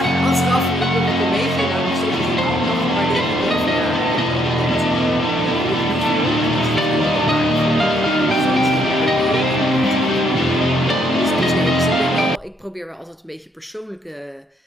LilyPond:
<<
  \new Staff \with { instrumentName = "Lead electric guitar" } { \time 4/4 \key f \mixolydian \tempo 4 = 116 ges''4. ges''8 ees''4 des''8. r16 | r8 c''4 r8 \tuplet 3/2 { c''4 ees''8 } ees''4 | ees''2.~ ees''8 r8 | r4 d''4 ees''4 f''8 f''8 |
g''8 g''4 ees''8 c''4. r8 | r4 d''4 ees''8 ees''8 f''8 g''8 | }
  \new Staff \with { instrumentName = "Overdriven electric guitar" } { \time 4/4 \key f \mixolydian <ges, des ges bes des' ges'>8 <ges bes des' ges'>8 <ges, des ges bes des' ges'>8 <ges bes des' ges'>8 <ges bes des' ges'>8 <ges, des ges bes des' ges'>8 <ges bes des' ges'>8 <ges bes des' ges'>8 | <f, c f bes c' ees'>8 <f bes c' ees'>8 <f, c f bes c' ees'>8 <f bes c' ees'>8 <f bes c' ees'>8 <f, c f bes c' ees'>8 <f bes c' ees'>8 <f bes c' ees'>8 | <f, c f bes c' ees'>8 <f bes c' ees'>8 <f, c f bes c' ees'>8 <f bes c' ees'>8 <f bes c' ees'>8 <f, c f bes c' ees'>8 <f bes c' ees'>8 <f bes c' ees'>8 | <ees, bes, ees g bes ees'>8 <ees g bes ees'>8 <ees g bes ees'>8 <ees g bes ees'>8 <ees, bes, ees g bes ees'>8 <ees g bes ees'>8 <ees g bes ees'>8 <ees g bes ees'>8 |
<c g c' ees' g'>8 <c' ees' g'>8 <g c' ees' g'>8 <c' ees' g'>8 <c g c' ees' g'>8 <c' ees' g'>8 <g c' ees' g'>8 <c' ees' g'>8 | <f, c f a c' ees'>8 <f a c' ees'>8 <f a c' ees'>8 <f a c' ees'>8 <f, c f a c' ees'>8 <f a c' ees'>8 <f a c' ees'>8 <f a c' ees'>8 | }
>>